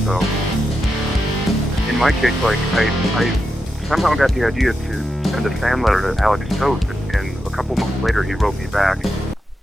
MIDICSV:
0, 0, Header, 1, 4, 480
1, 0, Start_track
1, 0, Key_signature, -1, "minor"
1, 0, Tempo, 630915
1, 633, Time_signature, 4, 2, 24, 8
1, 2546, Key_signature, -1, "minor"
1, 7101, End_track
2, 0, Start_track
2, 0, Title_t, "Distorted electric guitar"
2, 0, Program_c, 0, 30
2, 0, Note_on_c, 0, 38, 65
2, 0, Note_on_c, 0, 45, 74
2, 108, Note_off_c, 0, 38, 0
2, 111, Note_off_c, 0, 45, 0
2, 156, Note_on_c, 0, 43, 94
2, 162, Note_on_c, 0, 50, 100
2, 166, Note_on_c, 0, 55, 93
2, 387, Note_off_c, 0, 43, 0
2, 390, Note_off_c, 0, 50, 0
2, 392, Note_off_c, 0, 55, 0
2, 398, Note_on_c, 0, 38, 72
2, 404, Note_on_c, 0, 45, 65
2, 587, Note_off_c, 0, 38, 0
2, 590, Note_off_c, 0, 45, 0
2, 625, Note_on_c, 0, 38, 105
2, 629, Note_on_c, 0, 45, 102
2, 633, Note_on_c, 0, 50, 124
2, 859, Note_off_c, 0, 50, 0
2, 861, Note_off_c, 0, 38, 0
2, 863, Note_off_c, 0, 45, 0
2, 868, Note_on_c, 0, 43, 92
2, 868, Note_on_c, 0, 50, 115
2, 876, Note_on_c, 0, 55, 121
2, 1101, Note_off_c, 0, 43, 0
2, 1101, Note_off_c, 0, 50, 0
2, 1105, Note_off_c, 0, 55, 0
2, 1110, Note_on_c, 0, 45, 70
2, 1111, Note_on_c, 0, 38, 72
2, 1302, Note_off_c, 0, 38, 0
2, 1302, Note_off_c, 0, 45, 0
2, 1350, Note_on_c, 0, 45, 82
2, 1352, Note_on_c, 0, 52, 89
2, 1358, Note_on_c, 0, 57, 99
2, 1578, Note_off_c, 0, 45, 0
2, 1581, Note_off_c, 0, 52, 0
2, 1581, Note_on_c, 0, 41, 83
2, 1584, Note_on_c, 0, 48, 78
2, 1586, Note_off_c, 0, 57, 0
2, 1589, Note_on_c, 0, 53, 90
2, 1814, Note_off_c, 0, 41, 0
2, 1817, Note_on_c, 0, 38, 100
2, 1818, Note_off_c, 0, 48, 0
2, 1821, Note_off_c, 0, 53, 0
2, 1825, Note_on_c, 0, 45, 106
2, 1830, Note_on_c, 0, 50, 110
2, 2053, Note_off_c, 0, 38, 0
2, 2056, Note_on_c, 0, 41, 85
2, 2057, Note_off_c, 0, 45, 0
2, 2060, Note_on_c, 0, 48, 78
2, 2061, Note_off_c, 0, 50, 0
2, 2065, Note_on_c, 0, 53, 88
2, 2283, Note_off_c, 0, 41, 0
2, 2286, Note_on_c, 0, 45, 90
2, 2287, Note_off_c, 0, 48, 0
2, 2290, Note_on_c, 0, 52, 91
2, 2294, Note_off_c, 0, 53, 0
2, 2298, Note_on_c, 0, 57, 99
2, 2529, Note_off_c, 0, 45, 0
2, 2531, Note_off_c, 0, 52, 0
2, 2534, Note_off_c, 0, 57, 0
2, 7101, End_track
3, 0, Start_track
3, 0, Title_t, "Fingered electric bass"
3, 0, Program_c, 1, 33
3, 0, Note_on_c, 1, 26, 80
3, 139, Note_off_c, 1, 26, 0
3, 159, Note_on_c, 1, 31, 96
3, 379, Note_off_c, 1, 31, 0
3, 398, Note_on_c, 1, 26, 88
3, 618, Note_off_c, 1, 26, 0
3, 637, Note_on_c, 1, 26, 97
3, 857, Note_off_c, 1, 26, 0
3, 877, Note_on_c, 1, 31, 94
3, 1097, Note_off_c, 1, 31, 0
3, 1111, Note_on_c, 1, 26, 80
3, 1333, Note_off_c, 1, 26, 0
3, 1354, Note_on_c, 1, 33, 85
3, 1574, Note_off_c, 1, 33, 0
3, 1591, Note_on_c, 1, 29, 93
3, 1812, Note_off_c, 1, 29, 0
3, 1830, Note_on_c, 1, 26, 95
3, 2051, Note_off_c, 1, 26, 0
3, 2066, Note_on_c, 1, 29, 93
3, 2289, Note_off_c, 1, 29, 0
3, 2308, Note_on_c, 1, 33, 95
3, 2530, Note_off_c, 1, 33, 0
3, 2547, Note_on_c, 1, 26, 79
3, 2769, Note_off_c, 1, 26, 0
3, 2787, Note_on_c, 1, 26, 75
3, 3009, Note_off_c, 1, 26, 0
3, 3023, Note_on_c, 1, 26, 81
3, 3247, Note_off_c, 1, 26, 0
3, 3263, Note_on_c, 1, 29, 84
3, 3487, Note_off_c, 1, 29, 0
3, 3506, Note_on_c, 1, 26, 67
3, 3729, Note_off_c, 1, 26, 0
3, 3744, Note_on_c, 1, 38, 90
3, 4195, Note_off_c, 1, 38, 0
3, 4219, Note_on_c, 1, 26, 72
3, 4446, Note_off_c, 1, 26, 0
3, 4466, Note_on_c, 1, 26, 81
3, 4690, Note_off_c, 1, 26, 0
3, 4704, Note_on_c, 1, 26, 76
3, 4929, Note_off_c, 1, 26, 0
3, 4937, Note_on_c, 1, 31, 86
3, 5166, Note_off_c, 1, 31, 0
3, 5186, Note_on_c, 1, 32, 91
3, 5411, Note_off_c, 1, 32, 0
3, 5429, Note_on_c, 1, 26, 69
3, 5653, Note_off_c, 1, 26, 0
3, 5663, Note_on_c, 1, 26, 87
3, 5890, Note_off_c, 1, 26, 0
3, 5902, Note_on_c, 1, 36, 89
3, 6130, Note_off_c, 1, 36, 0
3, 6152, Note_on_c, 1, 31, 91
3, 6376, Note_off_c, 1, 31, 0
3, 6391, Note_on_c, 1, 26, 96
3, 6616, Note_off_c, 1, 26, 0
3, 6635, Note_on_c, 1, 26, 70
3, 6858, Note_off_c, 1, 26, 0
3, 6873, Note_on_c, 1, 26, 74
3, 7098, Note_off_c, 1, 26, 0
3, 7101, End_track
4, 0, Start_track
4, 0, Title_t, "Drums"
4, 161, Note_on_c, 9, 46, 85
4, 167, Note_on_c, 9, 38, 127
4, 237, Note_off_c, 9, 46, 0
4, 243, Note_off_c, 9, 38, 0
4, 398, Note_on_c, 9, 46, 62
4, 475, Note_off_c, 9, 46, 0
4, 525, Note_on_c, 9, 38, 37
4, 601, Note_off_c, 9, 38, 0
4, 639, Note_on_c, 9, 36, 115
4, 639, Note_on_c, 9, 46, 85
4, 715, Note_off_c, 9, 36, 0
4, 715, Note_off_c, 9, 46, 0
4, 877, Note_on_c, 9, 36, 113
4, 880, Note_on_c, 9, 46, 60
4, 954, Note_off_c, 9, 36, 0
4, 956, Note_off_c, 9, 46, 0
4, 1114, Note_on_c, 9, 46, 90
4, 1120, Note_on_c, 9, 38, 116
4, 1190, Note_off_c, 9, 46, 0
4, 1196, Note_off_c, 9, 38, 0
4, 1355, Note_on_c, 9, 36, 116
4, 1356, Note_on_c, 9, 46, 60
4, 1431, Note_off_c, 9, 36, 0
4, 1432, Note_off_c, 9, 46, 0
4, 1593, Note_on_c, 9, 36, 104
4, 1596, Note_on_c, 9, 46, 85
4, 1670, Note_off_c, 9, 36, 0
4, 1672, Note_off_c, 9, 46, 0
4, 1837, Note_on_c, 9, 46, 55
4, 1913, Note_off_c, 9, 46, 0
4, 2076, Note_on_c, 9, 38, 63
4, 2152, Note_off_c, 9, 38, 0
4, 2316, Note_on_c, 9, 38, 92
4, 2392, Note_off_c, 9, 38, 0
4, 2431, Note_on_c, 9, 38, 97
4, 2507, Note_off_c, 9, 38, 0
4, 2545, Note_on_c, 9, 46, 66
4, 2547, Note_on_c, 9, 36, 98
4, 2621, Note_off_c, 9, 46, 0
4, 2624, Note_off_c, 9, 36, 0
4, 2786, Note_on_c, 9, 46, 58
4, 2863, Note_off_c, 9, 46, 0
4, 2912, Note_on_c, 9, 38, 35
4, 2988, Note_off_c, 9, 38, 0
4, 3021, Note_on_c, 9, 46, 78
4, 3027, Note_on_c, 9, 38, 108
4, 3097, Note_off_c, 9, 46, 0
4, 3103, Note_off_c, 9, 38, 0
4, 3264, Note_on_c, 9, 36, 106
4, 3265, Note_on_c, 9, 46, 59
4, 3340, Note_off_c, 9, 36, 0
4, 3341, Note_off_c, 9, 46, 0
4, 3504, Note_on_c, 9, 36, 88
4, 3504, Note_on_c, 9, 46, 78
4, 3580, Note_off_c, 9, 46, 0
4, 3581, Note_off_c, 9, 36, 0
4, 3750, Note_on_c, 9, 46, 46
4, 3826, Note_off_c, 9, 46, 0
4, 3989, Note_on_c, 9, 46, 87
4, 3995, Note_on_c, 9, 38, 112
4, 4065, Note_off_c, 9, 46, 0
4, 4071, Note_off_c, 9, 38, 0
4, 4231, Note_on_c, 9, 46, 54
4, 4307, Note_off_c, 9, 46, 0
4, 4465, Note_on_c, 9, 36, 85
4, 4469, Note_on_c, 9, 46, 78
4, 4541, Note_off_c, 9, 36, 0
4, 4545, Note_off_c, 9, 46, 0
4, 4706, Note_on_c, 9, 36, 112
4, 4706, Note_on_c, 9, 46, 58
4, 4782, Note_off_c, 9, 36, 0
4, 4782, Note_off_c, 9, 46, 0
4, 4947, Note_on_c, 9, 46, 76
4, 4953, Note_on_c, 9, 38, 117
4, 5023, Note_off_c, 9, 46, 0
4, 5029, Note_off_c, 9, 38, 0
4, 5188, Note_on_c, 9, 36, 112
4, 5189, Note_on_c, 9, 46, 54
4, 5264, Note_off_c, 9, 36, 0
4, 5265, Note_off_c, 9, 46, 0
4, 5429, Note_on_c, 9, 36, 85
4, 5431, Note_on_c, 9, 46, 69
4, 5506, Note_off_c, 9, 36, 0
4, 5507, Note_off_c, 9, 46, 0
4, 5671, Note_on_c, 9, 46, 45
4, 5747, Note_off_c, 9, 46, 0
4, 5909, Note_on_c, 9, 46, 72
4, 5915, Note_on_c, 9, 38, 119
4, 5985, Note_off_c, 9, 46, 0
4, 5992, Note_off_c, 9, 38, 0
4, 6151, Note_on_c, 9, 46, 52
4, 6152, Note_on_c, 9, 36, 104
4, 6227, Note_off_c, 9, 46, 0
4, 6228, Note_off_c, 9, 36, 0
4, 6393, Note_on_c, 9, 36, 100
4, 6394, Note_on_c, 9, 46, 72
4, 6469, Note_off_c, 9, 36, 0
4, 6470, Note_off_c, 9, 46, 0
4, 6634, Note_on_c, 9, 46, 50
4, 6710, Note_off_c, 9, 46, 0
4, 6875, Note_on_c, 9, 46, 79
4, 6881, Note_on_c, 9, 38, 118
4, 6951, Note_off_c, 9, 46, 0
4, 6957, Note_off_c, 9, 38, 0
4, 7101, End_track
0, 0, End_of_file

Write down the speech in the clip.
So, in my case, like I I somehow got the idea to send a fan letter to Alex Toth, and, and a couple months later he wrote me back,